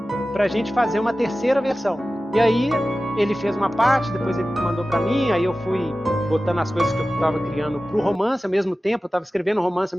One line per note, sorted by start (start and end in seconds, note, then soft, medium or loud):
0.00 0.13 G#3 soft
0.00 0.13 C#4 soft
0.00 0.13 E4 soft
0.00 0.13 A#4 soft
0.00 0.13 C#5 medium
0.00 0.13 C#6 medium
0.09 0.48 C#2 soft
0.09 0.82 B4 medium
0.09 0.85 B5 medium
0.49 1.20 G#3 soft
0.49 1.20 C#4 soft
0.49 1.20 E4 soft
0.49 1.20 F#4 soft
0.84 1.95 A4 medium
0.84 1.98 A5 medium
1.24 1.95 G#3 soft
1.24 1.95 C#4 soft
1.24 1.95 E4 soft
1.24 1.95 F#4 soft
1.98 2.32 G#3 soft
1.98 2.32 C#4 soft
1.98 2.32 E4 soft
1.98 2.33 F#4 soft
2.33 2.72 B1 medium
2.33 2.70 B4 medium
2.33 2.72 B5 medium
2.71 3.43 A3 soft
2.71 3.43 C#4 soft
2.71 3.43 D#4 soft
2.71 3.44 F#4 soft
2.71 3.79 C#5 medium
2.71 3.83 C#6 medium
3.46 3.79 A3 soft
3.46 3.80 C#4 soft
3.46 3.80 D#4 soft
3.46 3.80 F#4 soft
3.80 4.19 A#1 medium
3.80 4.53 D5 medium
3.80 4.56 D6 loud
4.19 4.53 G#3 soft
4.19 4.54 C4 soft
4.19 4.54 F4 soft
4.19 4.54 A#4 soft
4.56 4.94 A1 medium
4.56 4.93 D#5 medium
4.56 4.95 D#6 medium
4.92 5.66 A3 soft
4.92 5.66 B3 soft
4.92 5.66 G4 soft
4.92 5.66 B4 soft
4.92 6.02 C#5 medium
4.92 6.06 C#6 medium
5.70 6.03 A3 soft
5.70 6.04 B3 soft
5.70 6.04 G4 soft
5.70 6.04 B4 soft
6.05 6.43 G#1 medium
6.05 6.77 C5 medium
6.05 6.80 C6 medium
6.44 6.78 A#3 soft
6.44 6.78 D#4 soft
6.44 6.78 F#4 soft
6.44 6.79 A#4 soft
6.80 7.18 B1 medium
6.80 8.15 C#5 medium
6.80 8.15 C#6 loud
7.17 7.93 A3 soft
7.17 7.94 D4 soft
7.17 7.94 F#4 soft
7.17 7.94 B4 soft
7.97 8.15 A3 soft
7.97 8.15 D4 soft
7.97 8.15 F#4 soft
7.97 8.15 B4 soft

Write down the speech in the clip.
para a gente fazer uma terceira versão. E aí, ele fez uma parte, depois ele mandou para mim, aí eu fui botando as coisas que eu estava criando para o romance ao mesmo tempo, eu estava escrevendo romance ao